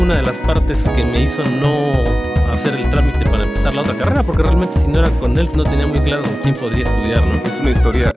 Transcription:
Already playing: F#1 A#2 B2 C#4 D#4 F#4 B4
0.00 B4
0.14 kick, snare, closed hi-hat
0.25 snare, clap, closed hi-hat, tambourine, cowbell
0.44 A#1, closed hi-hat
0.55 F#1, kick, closed hi-hat, tambourine
0.74 G#1, closed hi-hat
0.85 C#2 E3 B3 C#4 D#4 E4 G#4 C#5, kick, closed hi-hat, tambourine, cowbell
1.04 closed hi-hat
1.15 C#2 D#5, closed hi-hat, tambourine
1.34 closed hi-hat
1.45 C#3, snare, clap, closed hi-hat, tambourine, cowbell
1.64 C#3, closed hi-hat
1.75 D#5, open hi-hat, tambourine
1.94 C#2, kick, closed hi-hat
2.04 G#1 B2 G#3 B3 D#4 F#4 B4, closed hi-hat, tambourine, cowbell
2.24 D#2, closed hi-hat
2.36 D#2, kick, closed hi-hat
2.54 snare, closed hi-hat
2.65 B4, snare, clap, closed hi-hat, tambourine, cowbell
2.84 B1, closed hi-hat
2.95 B1, kick, closed hi-hat, tambourine
3.14 C#2, closed hi-hat
3.24 F#1 A#2 C#4 E4 G#4 A#4 C#5, kick, closed hi-hat, tambourine, cowbell
3.44 closed hi-hat
3.56 F#1, closed hi-hat, tambourine
3.74 closed hi-hat
3.85 F#2, snare, clap, closed hi-hat, tambourine, cowbell
4.04 F#2, closed hi-hat
4.16 kick, open hi-hat, tambourine
4.34 F#1, kick, closed hi-hat
4.44 B1 B2 A#3 C#4 D#4 F#4 A#4, kick, closed hi-hat, tambourine, cowbell
4.64 snare, closed hi-hat
4.76 D#2, kick, closed hi-hat
4.94 B1, kick, closed hi-hat
5.05 A#1, snare, clap, closed hi-hat, tambourine, cowbell
5.24 B1, closed hi-hat
5.35 kick, open hi-hat, tambourine
5.54 C#2, closed hi-hat
5.65 C#2 E3 B3 C#4 D#4 E4 G#4 C#5, kick, closed hi-hat, tambourine, cowbell
5.84 closed hi-hat
5.92 C#2 E5, closed hi-hat, tambourine
5.98 D#5
6.14 closed hi-hat
6.25 C#3, snare, clap, closed hi-hat, tambourine, cowbell
6.44 C#3, closed hi-hat
6.55 D#5, open hi-hat, tambourine
6.74 C#2, kick, closed hi-hat
6.85 G#1 B2 G#3 B3 D#4 F#4 A#4, closed hi-hat, tambourine, cowbell
7.04 D#2, closed hi-hat
7.15 D#2, kick, closed hi-hat
7.34 snare, closed hi-hat
7.45 F#5, snare, clap, closed hi-hat, tambourine, cowbell
7.64 B1, closed hi-hat
7.73 B1 G#5, kick, closed hi-hat, tambourine
7.80 F#5
7.92 C#2 E5, closed hi-hat
8.00 F#5
8.05 F#1 A#2 G#3 C#4 E4 G#4 A4 E5, kick, closed hi-hat, tambourine, cowbell

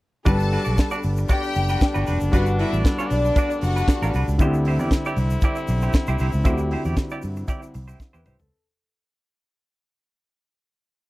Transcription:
0.25 G1 D3 G3 B3 D4 F#4 G4 A4 B4 A5, kick, closed hi-hat, shaker
0.39 muted clean electric guitar stroke, shaker
0.52 D4 F#4 B4, open hi-hat
0.65 B1 D4 F#4 D5, shaker
0.78 muted clean electric guitar stroke, kick, snare, closed hi-hat, shaker
0.91 D4 F#4 D5, shaker
1.03 G1, muted clean electric guitar stroke, open hi-hat, shaker
1.17 muted clean electric guitar stroke, shaker
1.29 D4 F#4 G4 D5 G5, kick, closed hi-hat, shaker
1.43 muted clean electric guitar stroke, shaker
1.55 F#1, muted clean electric guitar stroke, open hi-hat, shaker
1.69 D4 F#4 B4, shaker
1.81 muted clean electric guitar stroke, kick, snare, closed hi-hat, shaker
1.94 G1 D4 F#4 B4, shaker
2.06 F1 D4 F#4 B4, open hi-hat, shaker
2.21 F#1, shaker
2.32 G1 G3 D4 F#4 B4 F#5, kick, closed hi-hat, shaker
2.46 muted clean electric guitar stroke, shaker
2.59 D4 E4 F#4 B4 E5, open hi-hat
2.73 A1 D4 F#4 D5, shaker
2.85 muted clean electric guitar stroke, kick, snare, closed hi-hat, shaker
2.99 D4 F#4 D5, shaker
3.10 B1 D4 D5, muted clean electric guitar stroke, open hi-hat, shaker
3.25 muted clean electric guitar stroke, shaker
3.36 D4 F#4 D5, kick, closed hi-hat, shaker
3.51 muted clean electric guitar stroke, shaker
3.61 F#1 F#4 F#5, muted clean electric guitar stroke, open hi-hat, shaker
3.76 D4 F#4 B4, shaker
3.88 muted clean electric guitar stroke, kick, snare, closed hi-hat, shaker
4.02 A1 D4 F#4 B4, shaker
4.13 C2 D4 F#4 B4, open hi-hat, shaker
4.28 C#2, muted clean electric guitar stroke, shaker
4.38 D2 D3 C4 E4 G4 C5, kick, closed hi-hat, shaker
4.54 muted clean electric guitar stroke, shaker
4.65 E4 G4 C5, open hi-hat
4.79 E2 E4 G4 D5, shaker
4.91 muted clean electric guitar stroke, kick, snare, closed hi-hat, shaker
5.05 E4 G4 D5, shaker
5.16 C2, muted clean electric guitar stroke, open hi-hat, shaker
5.30 muted clean electric guitar stroke, shaker
5.41 E4 G4 D5, kick, closed hi-hat, shaker
5.56 muted clean electric guitar stroke, shaker
5.68 B1, muted clean electric guitar stroke, open hi-hat, shaker
5.81 E4 G4 C5, shaker
5.93 muted clean electric guitar stroke, kick, snare, closed hi-hat, shaker
6.07 C2 E4 G4 C5, shaker
6.19 C2 E4 G4 C5, open hi-hat, shaker
6.33 C#2, muted clean electric guitar stroke, shaker
6.44 D2 D3 C4 E4 F#4 G4 C5, kick, closed hi-hat, shaker
6.53 G4
6.58 muted clean electric guitar stroke, shaker
6.71 E4 G4 C5, open hi-hat
6.85 E2 E4 G4 D5, shaker
6.96 muted clean electric guitar stroke, kick, snare, closed hi-hat, shaker
7.10 E4 G4 D5, shaker
7.22 G2, muted clean electric guitar stroke, open hi-hat, shaker
7.36 muted clean electric guitar stroke, shaker
7.48 E4 G4 D5, kick, closed hi-hat, shaker
7.62 muted clean electric guitar stroke, shaker
7.74 C2, muted clean electric guitar stroke, open hi-hat, shaker
7.88 E4 G4 C5, shaker
8.00 muted clean electric guitar stroke, kick, snare, shaker
8.13 E2 E4 G4 B4 C5, shaker
8.25 C2 E4 G4 C5, mid tom, shaker
8.39 C#2 A4, floor tom, shaker

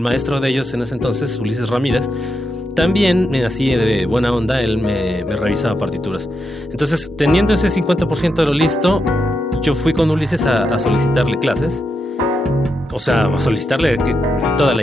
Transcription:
0.09 B1 C#4 D#4 F#4 G#4 A#4
0.99 A1 B3 D4 F#4 G4 B4
1.06 C4
1.89 G#1 B3 C#4 F#4 A#4 B4
2.78 G#1 A#3 C4 F4 F#4 A4
2.88 A#4
3.66 C#2 B3 D#4 F4
3.72 G#4 A4
3.80 A#4
4.59 F4 B4
4.84 A#4 D#5
5.28 G#4 C#5
5.45 B3 D#4 E4
5.49 F#1 G#4 A#4
7.25 B1 C#4 D#4 F#4 G#4 A#4
7.98 A#1
8.18 A1
8.60 C4 D4 F#4 G4 B4, muted upright bass stroke
8.88 G1
9.05 G#1 B3 C#4 F#4 A#4 B4
9.32 muted upright bass stroke
9.52 A#1
9.97 G#1
10.39 G#1 A#3 C4 F4 F#4 A#4
10.65 F#3 C4 F4
10.84 C#2 B3 D#4 F4 G#4 A4
10.94 A#4
11.56 B1
12.18 F3 B3 D#4 F4 G#4 C#5, muted upright bass stroke
12.46 C#2
12.65 F#1
12.90 muted upright bass stroke
13.08 F#1 B3 D#4 E4 G#4 A#4
13.80 G#1
13.97 F#1 B3 D#4 E4 G#4 A#4
14.23 E3 B3 D#4
14.42 B1 C#4 D#4 F#4 G#4 A#4

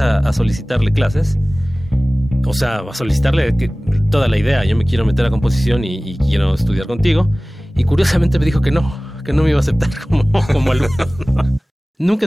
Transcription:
Already playing: C#2
0.36 A#1
0.76 G#1
1.15 G1
1.53 F1
1.92 C2
2.31 C2
3.09 C#2
3.48 A#1
3.87 G#1
4.26 G1
4.65 F1
5.03 C2
5.42 C2
6.20 C#2
6.59 A#1
6.99 G#1
7.76 F1
8.15 C2
8.55 C2
9.32 C#2
9.71 A#1
10.10 G#1
10.49 G1
10.88 F1
11.28 C2

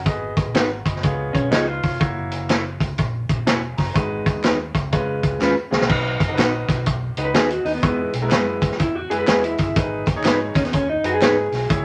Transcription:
0.05 G#1 B3 F#4 G#4 D#5, kick, closed hi-hat, tambourine
0.37 kick, closed hi-hat, tambourine
0.46 A#1
0.55 G#1 B3 D#4 F#4 A#4 B4 F#5, snare, clap, closed hi-hat, tambourine
0.85 F#1 D#5 B5, kick, closed hi-hat, tambourine
0.96 snare
1.03 C#2 B3 F4 G#4 C#5, kick, closed hi-hat, tambourine
1.33 B1 C#4, kick, closed hi-hat, tambourine
1.51 C#2 B3 D#4 F4 G#4 B4 C#5, snare, clap, closed hi-hat, tambourine
1.67 F4
1.83 F1 F4 C#5, kick, open hi-hat, tambourine
2.00 F#1 A#3 E4 F#4 C#5, kick, closed hi-hat, tambourine
2.31 closed hi-hat, tambourine
2.49 A#3 E4 F#4 C#5, snare, clap, closed hi-hat, tambourine
2.80 C#2, kick, closed hi-hat, tambourine
2.98 A#1, kick, closed hi-hat, tambourine
3.29 A#1, kick, closed hi-hat
3.46 E1 A#3 E4 F#4 C#5 G#5, snare, clap, closed hi-hat, tambourine
3.77 F#1 C#5 A#5, kick, snare, open hi-hat, tambourine
3.94 G#1 G#3 D#4 F#4 B4, kick, closed hi-hat, tambourine
4.26 kick, closed hi-hat, tambourine
4.36 E2
4.44 D#2 B3 D#4 F#4 B4, snare, clap, closed hi-hat, tambourine
4.75 C#2, kick, closed hi-hat, tambourine
4.92 C#3 G#3 C#4 F4 B4, kick, closed hi-hat, tambourine
5.23 C#2, kick, closed hi-hat, tambourine
5.41 D#2 G#3 C#4 F4 B4, snare, clap, tambourine
5.71 C#2 G#3 C#4 F4 G#4, snare, tambourine
5.81 B1, snare
5.88 B1 D#4 F#4 B4, kick, crash, tambourine
6.20 F#1, kick, closed hi-hat, tambourine
6.28 D#4 F#4 A#4
6.34 A#1 B3 D#4 B4, closed hi-hat
6.38 F#4 B4, snare, clap, tambourine
6.69 B1, kick, snare, closed hi-hat, tambourine
6.86 kick, closed hi-hat, tambourine
7.17 C#2 D#4 F#4 B4, closed hi-hat, tambourine
7.25 B4
7.34 D#2 B3 D#4 F#4 G#4 B4 D#5, snare, clap, closed hi-hat, tambourine
7.49 F#4, closed hi-hat
7.65 D#2 D#4 B4, open hi-hat, tambourine
7.74 B3
7.82 E2 G#3 B3 E4 F#4 B4, kick, closed hi-hat, tambourine
8.13 B1, closed hi-hat, tambourine
8.22 G#3 B3 E4 F#4 A#4
8.28 F#2 G#3 B3 B4, snare, clap, closed hi-hat, tambourine
8.33 F#4 B4
8.61 E2, kick, closed hi-hat, tambourine
8.71 snare
8.78 E4, kick, closed hi-hat, tambourine
8.95 F#4
9.10 F#2 G#3 B3 E4 F#4 G#4 B4, closed hi-hat
9.19 B4
9.27 E2 G#3 B3 F#4 G#4 B4 D#5, snare, clap, closed hi-hat, tambourine
9.44 E4, closed hi-hat
9.58 F#1 G#4 E5, kick, closed hi-hat, tambourine
9.76 G#1 D#4 G#4 B4, kick, closed hi-hat, tambourine
10.06 D#2, kick, closed hi-hat, tambourine
10.16 D#4 G#4 C#5
10.24 G#2 B3 D#4 G#4 B4, snare, clap, closed hi-hat, tambourine
10.54 D#2 C#4, kick, snare, closed hi-hat, tambourine
10.65 B3, snare, closed hi-hat
10.72 C#4, kick, closed hi-hat, tambourine
10.89 D#4
11.04 F#2 D#4 F#4 G#4 B4, closed hi-hat
11.14 G#4
11.21 G#2 B3 D#4 G#4 B4, snare, clap, closed hi-hat, tambourine
11.52 B1, snare, open hi-hat, tambourine
11.69 C#2 E4 G#4 C#5, kick, closed hi-hat, tambourine

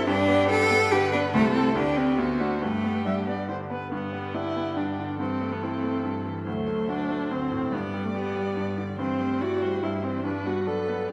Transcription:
Already playing: G3
0.07 G2 D4 G4 B4
0.28 B3
0.50 D4 A4
0.71 B3
0.92 D3 G4 B4
1.12 B3 D4
1.33 C2 A3 A4 C5
1.54 C4 E4 A4
1.75 D2 D4 G4 B4
1.96 C4 D4 G4
2.18 D2 B3 F#4 C5
2.40 A3 D4 F#4
2.62 G2 A3 G4 B4
2.84 B3
3.05 G3 D4 E5
3.27 B3 D5
3.48 D3 C5
3.70 B3 B4
3.92 G2 D3 B3 G4
4.13 B3
4.34 D4 E4
4.56 B3
4.77 G2 D4
4.99 D3
5.20 G2 E3 C4 A4
5.41 A3
5.52 B3
5.62 C4 E4
5.83 A3
6.04 G2
6.25 E3
6.46 D2 F#3 A3 C5
6.68 A3
6.89 D4 F#4
7.10 A3
7.31 D2 C4
7.52 A2
7.72 G2 G3 B3 D5
7.94 G3
8.05 A3
8.14 B3 G4
8.36 G3
8.57 G2
8.78 D3
8.98 G2 E3 C4 C5
9.20 G3 A3
9.41 E4 F#4 D5
9.62 G3 C5
9.82 G2 G3 E4 C5
10.03 E3 C4
10.24 G2 G3 D4 B4
10.45 B3 F#4
10.66 F#3 D4 A4 B4
10.88 B3
11.09 G2 G4 D5

